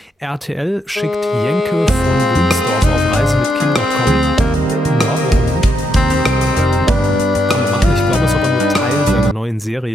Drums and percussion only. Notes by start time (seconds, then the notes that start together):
1.88 kick, closed hi-hat
2.04 closed hi-hat
2.20 closed hi-hat
2.35 closed hi-hat
2.51 cross-stick, closed hi-hat
2.67 closed hi-hat
2.82 kick, closed hi-hat
2.98 closed hi-hat
3.13 closed hi-hat
3.29 closed hi-hat
3.44 closed hi-hat
3.60 closed hi-hat
3.76 cross-stick, closed hi-hat
3.91 closed hi-hat
4.07 closed hi-hat
4.23 closed hi-hat
4.38 kick, closed hi-hat
4.54 closed hi-hat
4.70 closed hi-hat
4.85 closed hi-hat
5.00 cross-stick, closed hi-hat
5.16 closed hi-hat
5.32 kick, closed hi-hat
5.47 closed hi-hat
5.63 kick, closed hi-hat
5.78 closed hi-hat
5.94 kick, closed hi-hat
6.10 closed hi-hat
6.25 cross-stick, closed hi-hat
6.41 closed hi-hat
6.57 closed hi-hat
6.73 closed hi-hat
6.88 kick, closed hi-hat
7.04 closed hi-hat
7.20 closed hi-hat
7.35 closed hi-hat
7.51 cross-stick, closed hi-hat
7.67 closed hi-hat
7.82 kick, closed hi-hat
7.98 closed hi-hat
8.13 closed hi-hat
8.29 closed hi-hat
8.44 closed hi-hat
8.60 closed hi-hat
8.75 cross-stick, closed hi-hat
8.91 closed hi-hat
9.06 closed hi-hat
9.23 closed hi-hat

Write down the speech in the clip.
RTL schickt Jenke von Wilmsdorf auf Reise mit Kim.com. Ja, warum nicht? Kann man machen. Ich glaube, es ist aber nur Teil seiner neuen Serie.